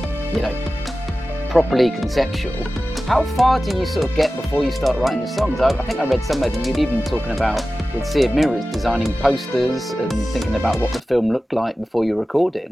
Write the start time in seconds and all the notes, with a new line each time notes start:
Already playing: A4
0.00 F1 F3 C4 D4 D5, kick
0.05 D4 A4
0.35 F1 C5, kick
0.45 D5
0.66 F1, kick
0.87 F5, snare, clap
1.08 F1, kick
1.29 D5
1.40 A1
1.50 E5
1.66 F3 A3
1.71 D3 A3 D4 F4 F5
1.77 A4
2.03 D1 D5, kick
2.13 C5
2.24 A2
2.34 D1, kick
2.66 cross-stick
2.76 D1 B4, kick
2.97 A4, snare, clap
3.08 D2, kick
3.18 A4
3.34 E3 A3
3.39 A1 A3 C4 E4 C5, kick, closed hi-hat
3.44 A4
3.70 E2 B4, kick, closed hi-hat
3.81 C5
4.02 A1, kick, closed hi-hat
4.23 E5, snare, clap, closed hi-hat
4.44 G#1, kick
4.65 C5
4.76 closed hi-hat
4.86 D5, closed hi-hat
5.02 E3 A3
5.07 E3 B3 A4 E5, closed hi-hat
5.12 A4
5.38 G#1 C5, kick, closed hi-hat
5.49 B4
5.59 cross-stick
5.70 E1, kick, closed hi-hat
5.91 A4, closed hi-hat
6.12 E1, kick
6.32 B4, snare, clap, closed hi-hat
6.43 E1, kick, closed hi-hat
6.51 E3 A3 B3 C5, closed hi-hat
6.56 A4
6.64 snare, closed hi-hat
6.70 F3 C4
6.75 F1 F3 D4 D5, kick, closed hi-hat
6.80 A4
7.06 F1 C5, kick, closed hi-hat
7.17 D5
7.38 F1, kick, closed hi-hat
7.58 F5, snare, clap, closed hi-hat
7.80 F1, kick
8.01 D5
8.11 A1, closed hi-hat
8.22 E5, closed hi-hat
8.38 F3 A3
8.43 D3 A3 D4 F4 F5, closed hi-hat
8.48 A4
8.74 D1 D5, kick, closed hi-hat
8.85 C5
8.95 A2
9.06 D1, kick, closed hi-hat
9.48 B4
9.69 A4
9.90 A4
10.05 E3 A3
10.10 A1 A3 C4 E4 C5, kick, closed hi-hat, crash
10.16 A4
10.42 E2 B4, kick, closed hi-hat
10.52 C5
10.73 A1, kick, closed hi-hat
10.94 E5, snare, clap, closed hi-hat